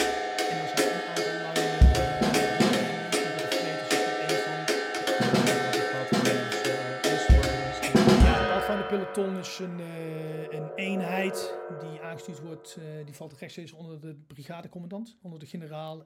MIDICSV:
0, 0, Header, 1, 3, 480
1, 0, Start_track
1, 0, Tempo, 391134
1, 464, Time_signature, 4, 2, 24, 8
1, 16663, End_track
2, 0, Start_track
2, 0, Title_t, "Cymbal swell"
2, 10391, Note_on_c, 9, 59, 39
2, 13814, Note_off_c, 9, 59, 0
2, 16663, End_track
3, 0, Start_track
3, 0, Title_t, "Drums"
3, 471, Note_on_c, 9, 51, 56
3, 593, Note_off_c, 9, 51, 0
3, 947, Note_on_c, 9, 44, 64
3, 947, Note_on_c, 9, 51, 65
3, 1069, Note_off_c, 9, 44, 0
3, 1069, Note_off_c, 9, 51, 0
3, 1428, Note_on_c, 9, 51, 57
3, 1551, Note_off_c, 9, 51, 0
3, 1911, Note_on_c, 9, 44, 44
3, 1911, Note_on_c, 9, 51, 67
3, 2033, Note_off_c, 9, 44, 0
3, 2033, Note_off_c, 9, 51, 0
3, 2225, Note_on_c, 9, 36, 56
3, 2227, Note_on_c, 9, 51, 42
3, 2348, Note_off_c, 9, 36, 0
3, 2350, Note_off_c, 9, 51, 0
3, 2389, Note_on_c, 9, 51, 55
3, 2512, Note_off_c, 9, 51, 0
3, 2713, Note_on_c, 9, 38, 30
3, 2836, Note_off_c, 9, 38, 0
3, 2871, Note_on_c, 9, 44, 54
3, 2871, Note_on_c, 9, 51, 70
3, 2994, Note_off_c, 9, 44, 0
3, 2994, Note_off_c, 9, 51, 0
3, 3191, Note_on_c, 9, 38, 42
3, 3193, Note_on_c, 9, 51, 44
3, 3314, Note_off_c, 9, 38, 0
3, 3316, Note_off_c, 9, 51, 0
3, 3351, Note_on_c, 9, 51, 58
3, 3473, Note_off_c, 9, 51, 0
3, 3833, Note_on_c, 9, 44, 54
3, 3833, Note_on_c, 9, 51, 65
3, 3955, Note_off_c, 9, 44, 0
3, 3955, Note_off_c, 9, 51, 0
3, 4155, Note_on_c, 9, 51, 38
3, 4278, Note_off_c, 9, 51, 0
3, 4315, Note_on_c, 9, 51, 58
3, 4437, Note_off_c, 9, 51, 0
3, 4792, Note_on_c, 9, 44, 63
3, 4792, Note_on_c, 9, 51, 73
3, 4915, Note_off_c, 9, 44, 0
3, 4915, Note_off_c, 9, 51, 0
3, 5265, Note_on_c, 9, 51, 60
3, 5388, Note_off_c, 9, 51, 0
3, 5742, Note_on_c, 9, 44, 45
3, 5742, Note_on_c, 9, 51, 63
3, 5865, Note_off_c, 9, 44, 0
3, 5865, Note_off_c, 9, 51, 0
3, 6067, Note_on_c, 9, 51, 43
3, 6190, Note_off_c, 9, 51, 0
3, 6222, Note_on_c, 9, 51, 61
3, 6345, Note_off_c, 9, 51, 0
3, 6382, Note_on_c, 9, 38, 26
3, 6504, Note_off_c, 9, 38, 0
3, 6544, Note_on_c, 9, 38, 40
3, 6666, Note_off_c, 9, 38, 0
3, 6706, Note_on_c, 9, 44, 63
3, 6706, Note_on_c, 9, 51, 69
3, 6829, Note_off_c, 9, 44, 0
3, 6829, Note_off_c, 9, 51, 0
3, 7032, Note_on_c, 9, 51, 62
3, 7154, Note_off_c, 9, 51, 0
3, 7510, Note_on_c, 9, 38, 33
3, 7632, Note_off_c, 9, 38, 0
3, 7671, Note_on_c, 9, 44, 58
3, 7671, Note_on_c, 9, 51, 61
3, 7794, Note_off_c, 9, 44, 0
3, 7794, Note_off_c, 9, 51, 0
3, 7998, Note_on_c, 9, 51, 43
3, 8121, Note_off_c, 9, 51, 0
3, 8154, Note_on_c, 9, 51, 53
3, 8277, Note_off_c, 9, 51, 0
3, 8636, Note_on_c, 9, 44, 61
3, 8636, Note_on_c, 9, 51, 69
3, 8758, Note_off_c, 9, 44, 0
3, 8758, Note_off_c, 9, 51, 0
3, 8952, Note_on_c, 9, 36, 44
3, 8957, Note_on_c, 9, 51, 43
3, 9075, Note_off_c, 9, 36, 0
3, 9080, Note_off_c, 9, 51, 0
3, 9118, Note_on_c, 9, 51, 51
3, 9240, Note_off_c, 9, 51, 0
3, 9598, Note_on_c, 9, 44, 57
3, 9721, Note_off_c, 9, 44, 0
3, 9752, Note_on_c, 9, 38, 51
3, 9875, Note_off_c, 9, 38, 0
3, 9908, Note_on_c, 9, 38, 72
3, 10030, Note_off_c, 9, 38, 0
3, 10065, Note_on_c, 9, 49, 59
3, 10067, Note_on_c, 9, 36, 50
3, 10187, Note_off_c, 9, 49, 0
3, 10190, Note_off_c, 9, 36, 0
3, 16663, End_track
0, 0, End_of_file